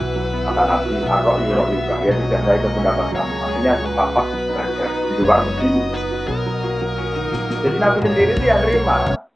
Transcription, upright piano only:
0, 0, Header, 1, 2, 480
1, 0, Start_track
1, 0, Key_signature, 5, "major"
1, 0, Tempo, 699464
1, 1423, Time_signature, 6, 3, 24, 8
1, 6289, End_track
2, 0, Start_track
2, 0, Title_t, "Upright piano"
2, 0, Program_c, 0, 0
2, 0, Note_on_c, 0, 47, 47
2, 102, Control_c, 0, 64, 127
2, 109, Note_on_c, 0, 54, 41
2, 229, Note_on_c, 0, 59, 43
2, 345, Note_on_c, 0, 66, 44
2, 458, Note_off_c, 0, 59, 0
2, 468, Note_on_c, 0, 59, 42
2, 575, Note_off_c, 0, 66, 0
2, 585, Note_on_c, 0, 66, 44
2, 692, Note_off_c, 0, 54, 0
2, 702, Note_on_c, 0, 54, 47
2, 805, Note_off_c, 0, 66, 0
2, 815, Note_on_c, 0, 66, 38
2, 930, Note_off_c, 0, 59, 0
2, 941, Note_on_c, 0, 59, 42
2, 1049, Note_off_c, 0, 66, 0
2, 1060, Note_on_c, 0, 66, 39
2, 1164, Note_off_c, 0, 59, 0
2, 1174, Note_on_c, 0, 59, 39
2, 1296, Note_off_c, 0, 66, 0
2, 1306, Note_on_c, 0, 66, 41
2, 1401, Note_off_c, 0, 54, 0
2, 1403, Note_off_c, 0, 47, 0
2, 1411, Note_off_c, 0, 59, 0
2, 1421, Note_off_c, 0, 66, 0
2, 1425, Note_on_c, 0, 47, 47
2, 1432, Control_c, 0, 64, 0
2, 1534, Note_on_c, 0, 54, 39
2, 1543, Control_c, 0, 64, 127
2, 1662, Note_on_c, 0, 56, 44
2, 1785, Note_on_c, 0, 58, 40
2, 1887, Note_off_c, 0, 56, 0
2, 1897, Note_on_c, 0, 56, 42
2, 2027, Note_on_c, 0, 61, 47
2, 2132, Note_off_c, 0, 54, 0
2, 2142, Note_on_c, 0, 54, 50
2, 2265, Note_on_c, 0, 68, 38
2, 2366, Note_off_c, 0, 56, 0
2, 2376, Note_on_c, 0, 56, 41
2, 2497, Note_on_c, 0, 46, 43
2, 2611, Note_off_c, 0, 56, 0
2, 2621, Note_on_c, 0, 56, 42
2, 2717, Note_off_c, 0, 58, 0
2, 2727, Note_off_c, 0, 61, 0
2, 2737, Note_on_c, 0, 61, 44
2, 2836, Note_off_c, 0, 47, 0
2, 2841, Note_off_c, 0, 54, 0
2, 2846, Note_off_c, 0, 68, 0
2, 2849, Note_off_c, 0, 46, 0
2, 2855, Note_off_c, 0, 56, 0
2, 2857, Note_off_c, 0, 61, 0
2, 2859, Note_on_c, 0, 47, 45
2, 2871, Control_c, 0, 64, 0
2, 2974, Note_on_c, 0, 54, 39
2, 2987, Control_c, 0, 64, 127
2, 3082, Note_on_c, 0, 63, 40
2, 3213, Note_on_c, 0, 66, 41
2, 3318, Note_off_c, 0, 63, 0
2, 3328, Note_on_c, 0, 63, 46
2, 3443, Note_off_c, 0, 66, 0
2, 3453, Note_on_c, 0, 66, 47
2, 3569, Note_off_c, 0, 54, 0
2, 3579, Note_on_c, 0, 54, 51
2, 3699, Note_off_c, 0, 66, 0
2, 3710, Note_on_c, 0, 66, 42
2, 3819, Note_off_c, 0, 63, 0
2, 3829, Note_on_c, 0, 63, 41
2, 3942, Note_off_c, 0, 66, 0
2, 3953, Note_on_c, 0, 66, 43
2, 4056, Note_off_c, 0, 63, 0
2, 4066, Note_on_c, 0, 63, 39
2, 4182, Note_off_c, 0, 66, 0
2, 4193, Note_on_c, 0, 66, 43
2, 4273, Note_off_c, 0, 47, 0
2, 4279, Note_off_c, 0, 54, 0
2, 4298, Note_off_c, 0, 63, 0
2, 4304, Note_off_c, 0, 66, 0
2, 4310, Note_on_c, 0, 59, 45
2, 4313, Control_c, 0, 64, 0
2, 4418, Control_c, 0, 64, 127
2, 4435, Note_on_c, 0, 54, 41
2, 4556, Note_on_c, 0, 66, 45
2, 4667, Note_off_c, 0, 54, 0
2, 4677, Note_on_c, 0, 54, 42
2, 4791, Note_off_c, 0, 66, 0
2, 4801, Note_on_c, 0, 66, 44
2, 4913, Note_on_c, 0, 51, 49
2, 5025, Note_off_c, 0, 54, 0
2, 5035, Note_on_c, 0, 54, 46
2, 5149, Note_off_c, 0, 66, 0
2, 5160, Note_on_c, 0, 66, 41
2, 5269, Note_off_c, 0, 54, 0
2, 5279, Note_on_c, 0, 54, 42
2, 5393, Note_off_c, 0, 66, 0
2, 5403, Note_on_c, 0, 66, 39
2, 5508, Note_off_c, 0, 54, 0
2, 5518, Note_on_c, 0, 54, 43
2, 5643, Note_on_c, 0, 47, 42
2, 5719, Note_off_c, 0, 59, 0
2, 5723, Note_off_c, 0, 51, 0
2, 5743, Note_off_c, 0, 66, 0
2, 5744, Note_off_c, 0, 54, 0
2, 5750, Note_off_c, 0, 47, 0
2, 5753, Control_c, 0, 64, 0
2, 5759, Note_on_c, 0, 59, 59
2, 5888, Control_c, 0, 64, 127
2, 5995, Note_on_c, 0, 54, 51
2, 6241, Note_on_c, 0, 61, 55
2, 6289, Note_off_c, 0, 54, 0
2, 6289, Note_off_c, 0, 59, 0
2, 6289, Note_off_c, 0, 61, 0
2, 6289, End_track
0, 0, End_of_file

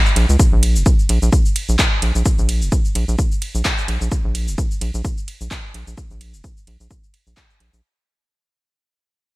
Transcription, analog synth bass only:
0, 0, Header, 1, 2, 480
1, 0, Start_track
1, 0, Key_signature, -5, "minor"
1, 0, Tempo, 465116
1, 408, Time_signature, 4, 2, 24, 8
1, 9658, End_track
2, 0, Start_track
2, 0, Title_t, "Analog synth bass"
2, 0, Program_c, 0, 38
2, 167, Note_on_c, 0, 34, 107
2, 267, Note_off_c, 0, 34, 0
2, 303, Note_on_c, 0, 37, 91
2, 381, Note_off_c, 0, 37, 0
2, 542, Note_on_c, 0, 34, 109
2, 784, Note_on_c, 0, 29, 86
2, 799, Note_off_c, 0, 34, 0
2, 861, Note_off_c, 0, 29, 0
2, 1128, Note_on_c, 0, 34, 94
2, 1228, Note_off_c, 0, 34, 0
2, 1262, Note_on_c, 0, 34, 105
2, 1340, Note_off_c, 0, 34, 0
2, 1743, Note_on_c, 0, 34, 85
2, 1821, Note_off_c, 0, 34, 0
2, 2088, Note_on_c, 0, 34, 86
2, 2188, Note_off_c, 0, 34, 0
2, 2222, Note_on_c, 0, 34, 99
2, 2300, Note_off_c, 0, 34, 0
2, 2462, Note_on_c, 0, 34, 107
2, 2702, Note_on_c, 0, 29, 81
2, 2717, Note_off_c, 0, 34, 0
2, 2780, Note_off_c, 0, 29, 0
2, 3047, Note_on_c, 0, 34, 93
2, 3147, Note_off_c, 0, 34, 0
2, 3182, Note_on_c, 0, 34, 107
2, 3260, Note_off_c, 0, 34, 0
2, 3661, Note_on_c, 0, 34, 88
2, 3740, Note_off_c, 0, 34, 0
2, 4007, Note_on_c, 0, 34, 86
2, 4107, Note_off_c, 0, 34, 0
2, 4141, Note_on_c, 0, 34, 104
2, 4220, Note_off_c, 0, 34, 0
2, 4381, Note_on_c, 0, 34, 105
2, 4620, Note_on_c, 0, 29, 79
2, 4635, Note_off_c, 0, 34, 0
2, 4699, Note_off_c, 0, 29, 0
2, 4966, Note_on_c, 0, 34, 91
2, 5067, Note_off_c, 0, 34, 0
2, 5102, Note_on_c, 0, 34, 106
2, 5180, Note_off_c, 0, 34, 0
2, 5582, Note_on_c, 0, 34, 82
2, 5660, Note_off_c, 0, 34, 0
2, 5927, Note_on_c, 0, 34, 87
2, 6028, Note_off_c, 0, 34, 0
2, 6061, Note_on_c, 0, 34, 101
2, 6140, Note_off_c, 0, 34, 0
2, 6301, Note_on_c, 0, 34, 104
2, 6542, Note_on_c, 0, 29, 81
2, 6557, Note_off_c, 0, 34, 0
2, 6620, Note_off_c, 0, 29, 0
2, 6887, Note_on_c, 0, 34, 91
2, 6987, Note_off_c, 0, 34, 0
2, 7021, Note_on_c, 0, 34, 102
2, 7100, Note_off_c, 0, 34, 0
2, 7501, Note_on_c, 0, 34, 85
2, 7580, Note_off_c, 0, 34, 0
2, 7846, Note_on_c, 0, 34, 88
2, 7947, Note_off_c, 0, 34, 0
2, 7983, Note_on_c, 0, 34, 103
2, 8061, Note_off_c, 0, 34, 0
2, 9658, End_track
0, 0, End_of_file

